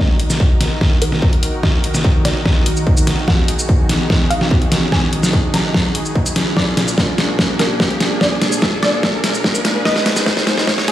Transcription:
0.00 D#3 D#4 F#4 A#4 D#5, riser
0.20 closed hi-hat
0.30 snare, shaker
0.40 kick
0.61 snare, closed hi-hat
0.81 kick, snare
1.02 A#4, closed hi-hat
1.12 snare
1.22 kick
1.33 closed hi-hat
1.43 closed hi-hat
1.63 D#5, kick, snare
1.84 closed hi-hat
1.94 snare, shaker
2.04 kick
2.25 D5, snare, closed hi-hat
2.46 kick, snare
2.66 closed hi-hat
2.77 shaker
2.87 kick
2.97 closed hi-hat, shaker
3.07 snare, closed hi-hat
3.28 G#4 F#5, kick, snare
3.48 closed hi-hat
3.59 shaker
3.69 kick
3.89 snare, closed hi-hat
4.10 kick, snare
4.30 F5, closed hi-hat
4.41 snare
4.51 kick
4.62 closed hi-hat
4.72 snare, closed hi-hat
4.92 G#5, kick, snare
5.13 closed hi-hat
5.23 snare, shaker
5.33 kick
5.54 A#5, snare, closed hi-hat
5.74 kick, snare
5.95 closed hi-hat
6.05 shaker
6.16 kick
6.26 closed hi-hat, shaker
6.36 snare, closed hi-hat
6.57 A#2 A#3 D4 D5, kick, snare
6.77 snare, closed hi-hat
6.88 shaker
6.98 kick, snare
7.18 snare, open hi-hat
7.39 kick, snare
7.59 A#4, snare, closed hi-hat
7.80 kick, snare
7.91 closed hi-hat
8.00 snare, open hi-hat
8.21 D5, kick, snare
8.42 snare, closed hi-hat
8.52 shaker
8.62 kick, snare
8.83 D5, snare, open hi-hat
9.03 kick, snare
9.24 snare, closed hi-hat
9.34 shaker
9.44 kick, snare
9.55 closed hi-hat, shaker
9.65 snare, open hi-hat
9.85 B2 B3 D#4 D#5, kick, snare
9.96 snare
10.06 snare, closed hi-hat
10.16 snare, shaker
10.26 kick, snare
10.37 snare
10.47 snare, open hi-hat
10.58 snare
10.67 kick, snare
10.78 snare
10.88 G#4, snare, closed hi-hat

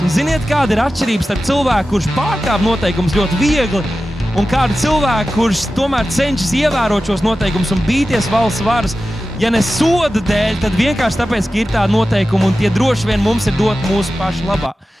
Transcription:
Already playing: D2 D3
0.29 A1 A2, kick, open hi-hat
0.64 E1 E2
1.00 snare, open hi-hat
1.35 F1 F2, kick
1.71 E1 E2, kick, open hi-hat
2.06 D2 D3
2.26 snare
2.42 E1 E2, snare, open hi-hat
3.13 D2 D3, kick, open hi-hat
3.49 A#1 A#2, kick
3.84 E1 E2, high tom
4.20 A1 A2, kick
4.38 floor tom
4.55 B0 B1, kick, open hi-hat
4.91 D1 D2, kick
5.10 snare
5.27 B0 B1, snare, open hi-hat
5.46 snare
5.63 B0 B1
5.98 E1 E2, kick, open hi-hat
6.70 snare, open hi-hat
7.40 D1 D2, kick, open hi-hat
7.77 G1 G2, kick
7.96 snare
8.12 B0 B1, snare, open hi-hat
8.32 snare
8.84 A1 A2, kick, open hi-hat
9.18 B0 B1
9.55 B0 B1, snare, open hi-hat
9.90 B0 B1
10.26 E1 E2, kick, open hi-hat
10.62 G1 G2, kick
10.98 E1 E2, snare, open hi-hat
11.17 snare
11.33 E1 E2
11.69 A1 A2, kick, open hi-hat
12.40 snare, open hi-hat
13.11 G1 G2, kick, open hi-hat
13.47 C2 C3, kick
13.82 E1 E2, snare, open hi-hat
14.02 snare
14.53 D2 D3, kick, open hi-hat

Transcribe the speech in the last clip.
Un ziniet, kāda ir atšķirība starp cilvēku, kurš pārkāpj noteikumus ļoti viegli, un kādu cilvēku, kurš tomēr cenšas ievērot šos noteikumus un bīties valsts varas, ja ne soda dēļ, tad vienkārši tāpēc, ka ir tādi noteikumi un tie droši vien mums ir doti mūsu pašu labā.